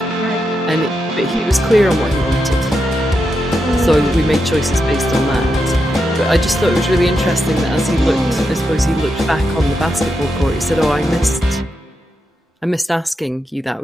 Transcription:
Already playing: F3
0.09 A3 C4 F4 A4
0.29 F3 A3 C4 F4
0.70 F3 A3 C4 F4
0.90 A3 C4 F4
1.09 F3 A3 C4 F4
1.30 A3 C4 F4
1.50 C2 C3 E3 G3 C4 E4 G4, kick, tambourine, crash
1.71 G3 C4 E4 G4, ride, tambourine
1.91 C2 E3 G3 C4 E4, snare, ride, tambourine
2.05 D5
2.11 C5, kick, ride, tambourine
2.22 kick
2.31 C2 C3 E3 G3 C4 E4, kick, ride, tambourine
2.51 G3 C4 E4, kick, ride, tambourine
2.71 C2 E3 G3 C4 E4 A#4, snare, ride, tambourine
2.91 G3 C4 E4, ride, tambourine
3.12 F1 F3 A3 C4 F4 A4, kick, ride, tambourine
3.32 F1 A3 C4 F4, ride, tambourine
3.36 A4
3.52 F1 F3 A3 C4 F4, snare, ride, tambourine
3.73 kick, ride, tambourine
3.83 kick
3.92 F1 F3 A3 C4 F4, kick, ride, tambourine
4.04 snare
4.12 A3 C4 F4, kick, ride, tambourine
4.33 F1 F3 A3 C4 F4, snare, ride, tambourine
4.53 F1 A3 C4 F4, ride, tambourine
4.64 snare
4.73 C2 C3 E3 G3 C4 E4 G4, kick, ride, tambourine
4.93 G3 C4 E4 G4, ride, tambourine
5.13 C2 E3 G3 C4 E4, snare, ride, tambourine
5.34 kick, ride, tambourine
5.44 kick
5.54 C2 C3 E3 G3 C4 E4 C5, kick, ride, tambourine
5.65 snare
5.74 G3 C4 E4, kick, ride, tambourine
5.93 E2 E3 G3 C4 E4, snare, ride, tambourine
5.98 A#4
6.14 G3 C4 E4, ride, tambourine
6.19 C5
6.34 F1 F3 A3 C4 F4, kick, ride, tambourine
6.54 F1 A3 C4 F4, ride, tambourine
6.58 C5
6.74 B1 F3 A3 C4 F4, snare, ride, tambourine
6.96 kick, ride
7.07 kick
7.16 C2 C3 E3 G3 C4 E4, kick, snare, tambourine
7.27 snare
7.35 G3 C4 E4, tambourine
7.47 snare
7.56 C2 E3 G3 C4 E4, snare, tambourine
7.76 C2 G3 C4 E4, snare, tambourine
7.88 snare
7.95 C2 C3 E3 G3 C4 G4, kick, crash
8.07 tambourine
8.16 C2 G3 C4 G4, open hi-hat, tambourine
8.36 C2 E3 G3 C4 G4, snare, open hi-hat, tambourine
8.56 C2 G3 C4 G4, open hi-hat, tambourine
8.79 C2, kick, open hi-hat
8.98 C2 G3 C4 G4, open hi-hat
9.19 C2 C3 E3 G3 C4 G4, snare, open hi-hat, tambourine
9.39 G2, kick, open hi-hat, tambourine
9.49 tambourine
9.60 F1 F3 A3 C4 F4, kick, open hi-hat
9.70 tambourine
9.80 F1 A3 C4 F4, open hi-hat, tambourine
10.01 F1 F3 A3 C4 F4, snare, open hi-hat, tambourine
10.21 F1 A3 C4 F4, open hi-hat, tambourine
10.32 tambourine
10.41 F1, kick, open hi-hat
10.61 F1 A3 C4 F4, open hi-hat
10.81 F1 F3 A3 C4 F4, snare, open hi-hat, tambourine
11.02 C2, snare, tambourine
11.11 snare, tambourine
11.21 C2 C3 G3 C4, kick, snare, tambourine
11.42 C2 C3 G3 C4, kick, crash, tambourine

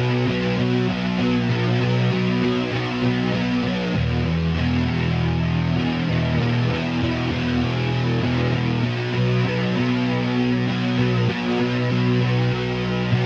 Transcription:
Already playing: B2 B3
0.00 F#3
0.26 B2 F#3 B3
0.57 F#3 B3
0.88 B2 F#3 B3
1.18 F#3 B3
1.49 B2 F#3 B3
1.80 F#3 B3
2.11 B2 F#3 B3
2.41 F#3 B3
2.71 B2 F#3 B3
3.02 F#3 B3
3.32 B2 F#3 B3
3.63 F#3 B3
3.94 E2 B2 E3
4.24 B2 E3
4.55 E2 B2 E3
4.86 B2 E3
5.77 E2 B2 E3
6.08 B2 E3
6.39 E2 B2 E3
6.69 B2 E3
7.00 E2 B2 E3
7.31 B2 E3
8.21 E2 B2 E3
8.53 B2 E3
8.83 B2 F#3 B3
9.14 F#3 B3
9.44 B2 F#3 B3
9.75 F#3 B3
10.67 B2 F#3 B3
10.98 F#3 B3
11.28 B2 F#3 B3
11.59 F#3 B3
11.89 B2 F#3 B3
12.20 F#3 B3
13.11 B2 F#3 B3

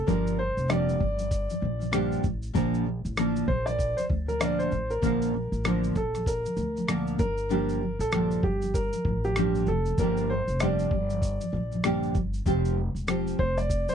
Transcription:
0.06 G1 G2 D3 F3 A#3 D4 G4 A#4, kick, shaker
0.27 shaker
0.37 G2 D3 C5
0.57 F1, shaker
0.68 G2 D3 F3 A#3 D4 G4 D5, cross-stick, shaker
0.89 shaker
0.98 G1 G2 D3 F3, kick
1.17 G2 D3 F3, shaker
1.31 kick, shaker
1.48 G2 D3 F3, shaker
1.60 A#1 G2 D3 F3
1.79 G2 D3 F3, shaker
1.91 G2 D3 F3 A#3 D4 G4, cross-stick, shaker
2.12 shaker
2.23 A1 G2 D3 F3, kick, shaker
2.42 shaker
2.53 A#1 A#2 D3 F3 A#3 D4 A#4, kick, shaker
2.74 shaker
2.85 A#2 D3 F3
3.05 A1, shaker
3.17 D3 F3 A#3 D4 A#4, cross-stick, shaker
3.36 shaker
3.47 A#1 A#2 D3 F3 C5, kick
3.65 A#2 D3 F3 D5, shaker
3.79 kick, shaker
3.96 A#2 D3 F3 C5, shaker
4.08 D2 A#2 D3 F3, kick
4.26 A#2 D3 F3 A#4, shaker
4.39 A#2 D3 F3 A#3 D4 A#4 D5, cross-stick, shaker
4.59 C5, shaker
4.70 A1 A#2 D3 F3, shaker
4.90 A#4, shaker
5.02 A#1 A#2 D3 F3 A#3 D4 A#4, kick, shaker
5.22 shaker
5.32 A#2 D3 F3
5.52 A1, shaker
5.64 D3 F3 A#3 D4 A#4, cross-stick, shaker
5.84 shaker
5.95 A#1 A#2 D3 F3 A4, kick, shaker
6.13 A#2 D3 F3, cross-stick, shaker
6.26 A#4, kick, shaker
6.44 A#2 D3 F3, shaker
6.56 D2 A#2 D3 F3, shaker
6.75 A#2 D3 F3, shaker
6.87 A#2 D3 F3 A#3 D4 A#4, cross-stick, shaker
7.07 shaker
7.18 G1 G2 D3 F3 A#4, kick, shaker
7.37 shaker
7.49 G2 D3 F3 A#3 D4 G4, shaker
7.69 shaker
7.80 G2 D3 F3
7.99 A#1 A4, shaker
8.12 G2 D3 F3 A#3 D4 G4, cross-stick, shaker
8.31 shaker
8.43 G1 G2 D3 F3 G4, kick
8.61 G2 D3 F3, shaker
8.74 A#4, kick, shaker
8.92 G2 D3 F3, shaker
9.05 A1 G2 D3 F3, kick
9.24 G2 D3 F3 G4, shaker
9.36 G2 D3 F3 A#3 D4 G4, cross-stick, shaker
9.55 shaker
9.66 F1 G2 D3 F3 A4, shaker
9.85 G2 D3 F3, shaker
9.98 G1 G2 D3 F3 A#3 D4 G4 A#4, kick, shaker
10.17 shaker
10.30 G2 D3 F3 C5
10.48 F1, shaker
10.60 G2 D3 F3 A#3 D4 G4 D5, cross-stick, shaker
10.79 shaker
10.91 G1 G2 D3 F3, kick
11.10 G2 D3 F3, shaker
11.22 kick, shaker
11.40 G2 D3 F3, shaker
11.52 A#1 G2 D3 F3
11.71 G2 D3 F3, shaker
11.84 G2 D3 F3 A#3 D4 G4, cross-stick, shaker
12.03 shaker
12.14 G1 G2 D3 F3, kick, shaker
12.33 shaker
12.46 F1 F3 C4 F4 G4, kick, shaker
12.65 shaker
12.76 F3 C4
12.95 E1, shaker
13.07 F3 C4 F4 G4, cross-stick, shaker
13.27 shaker
13.38 F1 F3 C5, kick
13.57 F3 C4 D5, shaker
13.70 kick, shaker
13.88 F3 C4 C5, shaker

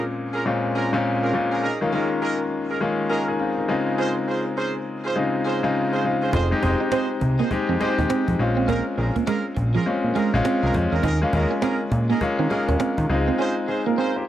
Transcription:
Already playing: A#2 G#3 C4 C#4 F4
0.34 C#4 F4 G#4 A#4
0.45 A#2 G#3 C4 C#4 F4
0.74 C#4 F4 G#4 A#4
0.93 A#2 G#3 C4 C#4 F4
1.22 C#4 F4 G#4 A#4
1.33 A#2 G#3 C4 C#4 F4
1.51 C#4 F4 G#4 A#4
1.63 C#4 D#4 G#4 A#4
1.81 D#3 G#3 A#3 C#4 F4
1.92 D#3 G#3 A#3 C#4 D#4 F4 G#4 A#4
2.22 C#4 D#4 G#4 A#4
2.69 C#4 D#4 G#4 A#4
2.80 D#3 G#3 A#3 C#4 F4
3.10 C#4 D#4 F4 G#4 A#4
3.28 D#4 G#4
3.39 C4 F4
3.58 A#3 D#4
3.68 C#3 G#3 C4 D#4 F4
3.98 C#4 F4 G#4 C5
4.27 C#4 F4 G#4 C5
4.57 C#4 F4 G#4 C5
5.04 C#4 F4 G#4 C5
5.15 C#3 G#3 C4 D#4 F4
5.45 C#4 F4 G#4 C5
5.63 C#3 G#3 C4 D#4 F4
5.92 C#4 F4 G#4 C5
6.04 C#3 G#3 C4 D#4 F4
6.22 C#4 F4 G#4 C5
6.33 F1 D#4 F4 G#4 C5, cajon bass
6.51 G#3 C4 D#4 G4
6.62 F1 G#3 C4 D#4 F4 G4 G#4 C5, muted clean electric guitar stroke, cajon bass
6.80 D#4, cajon slap
6.92 C4 D#4 F4 G#4 C5, cajon slap
7.21 C2, muted clean electric guitar stroke, cajon bass
7.39 A#3 D#4 F4 G#4 C5
7.51 F2 G#3 C4 D#4 G4, cajon bass
7.69 F2 C4
7.80 G#3 C4 D#4 F4 G4 G#4 C5, muted clean electric guitar stroke, cajon slap
7.98 D#2 D#4, cajon bass
8.10 C4, cajon slap
8.28 F2, muted clean electric guitar stroke, cajon bass
8.39 A#1 G#3 C4 C#4 F4
8.57 C4, cajon slap
8.68 A#3 C#4 F4 G#4 A#4, cajon bass
8.98 A#1 C#4 F4 G#4 A#4, muted clean electric guitar stroke, cajon slap
9.16 A#3, cajon bass
9.27 G#3 C#4 F4 G#4 A#4, cajon slap
9.57 A#1, muted clean electric guitar stroke, cajon bass
9.75 F3 C#4 F4 G#4 A#4
9.86 A#2 G#3 C4 C#4 F4
10.04 A#2
10.15 G#3 C#4 F4 G#4 A#4, cajon slap
10.34 A#1 G#3 C4 C#4 F4
10.45 C4, cajon slap
10.63 C2 C#4 F4 G#4 A#4
10.74 F2 G#3 C4 C#4 F4, muted clean electric guitar stroke, cajon bass
10.92 E2 C#4 F4 G#4 A#4, cajon slap
11.03 D#2 C#4 D#4 G#4 A#4, cajon bass
11.22 G#3 A#3 C#4 F4
11.33 D#2 G#3 A#3 C#4 D#4 F4 G#4 A#4, muted clean electric guitar stroke, cajon bass
11.51 C#4, cajon slap
11.62 C4 C#4 D#4 G#4 A#4, cajon slap
11.92 A#2, muted clean electric guitar stroke, cajon bass
12.10 A#3 C#4 D#4 G#4 A#4, cajon slap
12.21 D#3 G#3 A#3 C#4 F4, cajon bass
12.39 D#3 C4
12.50 G#3 A#3 C#4 D#4 F4 G#4 A#4, muted clean electric guitar stroke, cajon slap
12.69 D#2 C#4, cajon bass
12.80 C4, cajon slap
12.98 D#3, muted clean electric guitar stroke, cajon bass
13.09 C#2 G#3 C4 D#4 F4
13.28 C4, cajon slap
13.39 C#4 F4 G#4 C5
13.68 C#4 D#4 F4 G#4 C5, muted clean electric guitar stroke
13.86 A#3 F4 A#4
13.97 C4 C#4 F4 G#4 C5
14.16 G4 C5

